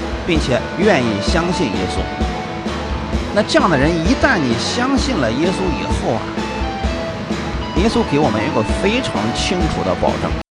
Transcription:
Already playing: picked electric bass C#2, distorted electric guitar B2 E3
0.11 distorted electric guitar E2 B2 E3, kick
0.34 picked electric bass D2, distorted electric guitar D3 A3 D4, kick, snare, open hi-hat
0.57 distorted electric guitar D3 A3 D4
0.81 picked electric bass F#2, distorted electric guitar D3 A3 D4, electric slide guitar B4, snare, open hi-hat
1.03 distorted electric guitar D3 A3 D4, electric slide guitar D5
1.27 picked electric bass C2, distorted electric guitar D3 A3 D4, electric slide guitar E5, kick, snare, open hi-hat
1.51 distorted electric guitar D3 A3 D4, electric slide guitar A5
1.74 picked electric bass D2, distorted electric guitar D3 A3 D4, electric slide guitar F#5, snare, open hi-hat
1.96 distorted electric guitar D3 A3 D4, kick
2.19 picked electric bass A1, distorted electric guitar A2 E3 A3, kick, snare, open hi-hat
2.43 picked electric bass A1, distorted electric guitar A2 E3 A3
2.66 picked electric bass D2, distorted electric guitar A2 E3 A3, snare, open hi-hat
2.89 distorted electric guitar A2 E3 A3, kick
3.12 picked electric bass E1, distorted electric guitar E2 B2 E3, kick, snare, open hi-hat
3.35 picked electric bass G1, distorted electric guitar E2 B2 E3
3.59 picked electric bass C2, distorted electric guitar E2 B2 E3, electric slide guitar B5, snare, open hi-hat
3.73 electric slide guitar A5
3.81 distorted electric guitar E2 B2 E3, kick
3.90 electric slide guitar E5
4.04 picked electric bass D2, distorted electric guitar D3 A3 D4, electric slide guitar D5, kick, snare, crash
4.21 electric slide guitar B4
4.28 distorted electric guitar D3 A3 D4
4.38 electric slide guitar A4
4.50 picked electric bass F#2, distorted electric guitar D3 A3 D4, electric slide guitar E4, snare, open hi-hat
4.68 electric slide guitar F#4
4.73 distorted electric guitar D3 A3 D4
4.97 picked electric bass C2, distorted electric guitar D3 A3 D4, kick, snare, open hi-hat
5.19 distorted electric guitar D3 A3 D4
5.42 picked electric bass B1, distorted electric guitar D3 A3 D4, electric slide guitar A5, snare, open hi-hat
5.65 distorted electric guitar D3 A3 D4, kick
5.89 picked electric bass A1, distorted electric guitar A2 E3 A3, kick, snare, open hi-hat
6.12 picked electric bass A1, distorted electric guitar A2 E3 A3
6.35 picked electric bass C2, distorted electric guitar A2 E3 A3, electric slide guitar A5, snare, open hi-hat
6.58 distorted electric guitar A2 E3 A3, kick
6.63 electric slide guitar G5
6.82 picked electric bass E1, distorted electric guitar E2 B2 E3, kick, snare, open hi-hat
6.86 electric slide guitar E5
7.04 picked electric bass G1, distorted electric guitar E2 B2 E3
7.28 distorted electric guitar E2 B2 E3, snare, open hi-hat
7.32 picked electric bass D2
7.51 distorted electric guitar E2 B2 E3, kick
7.63 electric slide guitar B5
7.75 picked electric bass D2, distorted electric guitar D3 A3 D4, kick, snare, open hi-hat
7.95 distorted electric guitar D3, electric slide guitar B5
7.99 distorted electric guitar A3 D4
8.09 electric slide guitar A5
8.21 picked electric bass F#2, distorted electric guitar D3 A3 D4, electric slide guitar B5, snare, open hi-hat
8.40 electric slide guitar A#5
8.44 distorted electric guitar D3 A3 D4
8.53 electric slide guitar A5
8.67 picked electric bass C2, distorted electric guitar D3 A3 D4, electric slide guitar E5, kick, snare, open hi-hat
8.84 electric slide guitar A5
8.90 distorted electric guitar D3 A3 D4
8.99 electric slide guitar E5
9.14 picked electric bass G1, distorted electric guitar D3 A3 D4, electric slide guitar F#5, snare, open hi-hat
9.37 distorted electric guitar D3 A3 D4, kick
9.60 picked electric bass A1, distorted electric guitar A2 E3 A3, kick, snare, open hi-hat
9.83 picked electric bass A1, distorted electric guitar A2 E3 A3
10.06 picked electric bass D#2, distorted electric guitar A2 E3 A3, snare, open hi-hat
10.29 distorted electric guitar A2 E3 A3, kick

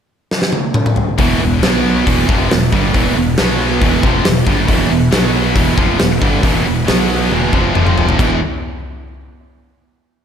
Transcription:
0.31 snare
0.42 snare
0.52 high tom
0.74 mid tom
0.86 mid tom
0.96 floor tom
1.18 fingered electric bass E1, distorted electric guitar E2 B2 E3, tonewheel organ E4 B4 F#5, kick, open hi-hat
1.40 fingered electric bass E1, distorted electric guitar E2 B2
1.62 fingered electric bass B1, distorted electric guitar B2 F#3 B3, tonewheel organ B3 F#4 C#5, snare, open hi-hat
2.06 fingered electric bass E1, distorted electric guitar E2 B2 E3, tonewheel organ E4 B4 F#5, kick, open hi-hat
2.29 fingered electric bass F1, distorted electric guitar F2 C3 F3, kick
2.51 fingered electric bass E1, distorted electric guitar E2 B2, snare, open hi-hat
2.72 fingered electric bass G1, distorted electric guitar G2 D3 G3, kick
2.93 fingered electric bass E1, distorted electric guitar E2 B2 E3, kick, open hi-hat
3.16 fingered electric bass E1, distorted electric guitar E2 B2
3.36 fingered electric bass B1, distorted electric guitar B2 F#3 B3, tonewheel organ B3 F#4 C#5, snare, open hi-hat
3.80 fingered electric bass E1, distorted electric guitar E2 B2 E3, tonewheel organ E4 B4 F#5, kick, open hi-hat
4.03 fingered electric bass F1, distorted electric guitar F2 C3 F3, kick
4.25 fingered electric bass E1, distorted electric guitar E2 B2, snare, open hi-hat
4.46 fingered electric bass G1, distorted electric guitar G2 D3 G3, kick
4.68 fingered electric bass E1, distorted electric guitar E2 B2 E3, kick, open hi-hat
4.89 fingered electric bass E1, distorted electric guitar E2 B2
5.11 fingered electric bass B1, distorted electric guitar B2 F#3 B3, tonewheel organ B3 F#4 C#5, snare, open hi-hat
5.54 fingered electric bass E1, distorted electric guitar E2 B2 E3, tonewheel organ E4 B4 F#5, kick, open hi-hat
5.75 fingered electric bass F1, distorted electric guitar F2 C3 F3, kick
5.99 fingered electric bass E1, distorted electric guitar E2 B2, snare, open hi-hat
6.21 fingered electric bass G1, distorted electric guitar G2 D3 G3, kick
6.43 fingered electric bass E1, distorted electric guitar E2 B2 E3, kick, open hi-hat
6.65 fingered electric bass E1, distorted electric guitar E2 B2
6.87 fingered electric bass B1, distorted electric guitar B2 F#3 B3, tonewheel organ B3 F#4 C#5, snare, open hi-hat
7.31 fingered electric bass E1, distorted electric guitar E2 B2 E3, tonewheel organ E4 B4 F#5, high tom
7.53 fingered electric bass F1, distorted electric guitar F2 C3 F3, kick
7.75 fingered electric bass F1, distorted electric guitar F2 C3 F3, tonewheel organ F4 C5 G5, mid tom
7.87 mid tom
7.98 floor tom
8.09 floor tom
8.17 fingered electric bass E1, distorted electric guitar E2 B2 E3, tonewheel organ F#5, kick, crash
8.21 tonewheel organ E4 B4

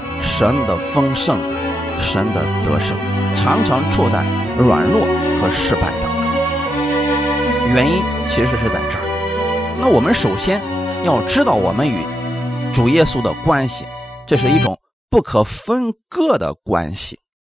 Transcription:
0.00 double bass section E2, viola section C#4, violin section B4 G5 E6, cello section C#5
0.20 violin section E5 B5
0.39 viola section B3, violin section B4 G5 E6
0.57 violin section E5 B5
0.76 double bass section E2, viola section C#4, violin section B4 G5 E6
0.94 violin section E5 B5
1.13 violin section B4 G5 E6, cello section B4
1.32 cello section G4, violin section E5 B5
1.51 double bass section E2, cello section A4, violin section B4 G5 E6
1.70 violin section E5 B5
1.89 cello section G4, violin section B4 G5 E6
2.06 cello section F#4, violin section E5 B5
2.25 double bass section G2, viola section B3, cello section G4, violin section E5 G5
2.43 violin section E5 G5 B5
2.62 viola section A3, violin section E5 G5
2.79 violin section E5 G5 B5
2.98 double bass section G2, viola section B3, violin section E5 G5
3.16 violin section E5 G5 B5
3.34 viola section D4, cello section F#4, violin section E5 G5
3.52 violin section E5 G5 B5
3.71 double bass section G2, viola section C#4, cello section E4, violin section E5 G5
3.89 violin section E5 G5 B5
4.08 viola section B3, violin section E5 G5
4.27 violin section E5 G5 B5
4.46 double bass section E2, viola section A#3, cello section F#4, violin section C#5 F#5 A#5
4.83 viola section C#4
5.20 viola section D4
5.57 viola section C#4, cello section A#4
5.94 viola section A#3, cello section C#5
6.32 viola section C#4
6.69 double bass section D2, viola section D4, cello section B4, violin section D5 B5
7.47 viola section B3
7.86 viola section A3
8.25 viola section B3, cello section D5
8.62 viola section F#3
9.00 double bass section E2, viola section G3, cello section B4, violin section D5 G5 B5
9.37 viola section A3
9.77 viola section B3, cello section G4, violin section D5 G5 B5
10.19 viola section D4
10.62 double bass section F#2, viola section C#4, cello section F#4, violin section C#5 F#5 A#5
11.55 double bass section B1, viola section B3, cello section E4, violin section D5 F#5 B5
12.51 cello section D4, violin section D5 F#5 B5
14.33 double bass section E1, cello section G3, violin section G4 G5

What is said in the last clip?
神的丰盛、神的得胜，常常处在软弱和失败当中。原因其实是在这儿。那我们首先要知道，我们与主耶稣的关系，这是一种不可分割的关系。